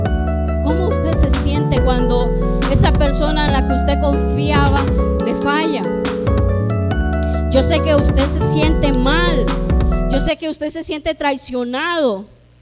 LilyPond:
<<
  \new Staff \with { instrumentName = "Harp" } { \time 4/4 \key d \lydian \tempo 4 = 140 fis''8 e''8 e''8 b'8 cis''8 d''4 a'8 | b'8 a'8 b'8 cis''4 d''8 e''8 fis''8 | gis''8 eis''8 eis''8 gis'4 a'8 b'8 cis''8 | a'8 gis'8 a'8 b'4 cis''8 d''8 e''8 |
fis''8 e''8 e''8 b'8 cis''8 d''4 a'8 | b'8 a'8 b'8 cis''4 d''8 e''8 fis''8 | }
  \new Staff \with { instrumentName = "Tine electric piano" } { \time 4/4 \key d \lydian <e a d' fis'>4. <e a d' fis'>4 <e a d' fis'>4 <e a d' fis'>8 | <e fis b fis'>4. <e fis b fis'>4 <e fis b fis'>4. | <eis gis cis' gis'>4. <eis gis cis' b'>4 <eis gis cis' gis'>4 <eis gis cis' gis'>8 | <fis a cis' gis'>4. <fis a cis' gis'>4 <fis a cis' gis'>4. |
<e a d' fis'>4. <e a d' fis'>4 <e a d' fis'>4 <e a d' fis'>8 | <e fis b fis'>4. <e fis b fis'>4 <e fis b fis'>4. | }
  \new Staff \with { instrumentName = "808-style bass" } { \clef bass \time 4/4 \key d \lydian d,4.~ d,16 e,8. d,16 d,8. d8 | e,,2~ e,,8 b,,16 e,,4~ e,,16 | cis,2 cis16 cis,16 cis16 eis,8 cis,8. | r2 r8 fis,16 fis,8 a,16. fis,16. |
d,4.~ d,16 e,8. d,16 d,8. d8 | e,,2~ e,,8 b,,16 e,,4~ e,,16 | }
  \new DrumStaff \with { instrumentName = "Drums" } \drummode { \time 4/4 bd4 r4 r8 bd16 bd16 <hc sn>4 | bd4 r4 <hc sn>8 bd16 bd16 r4 | bd4 r4 r8 bd16 <bd sn>16 <hc sn>16 bd8. | hh8 hh16 hh16 r8 hh8 <hc hh sn>8 bd16 <hh bd>16 r8 hh8 |
<hh bd>8 hh16 hh16 r8 hh8 hh8 bd16 bd16 <hc sn>8 hho8 | <hh bd>8 hh16 hh16 r8 hh8 <hc hh sn>8 bd16 <hh bd>16 r8 hh8 | }
>>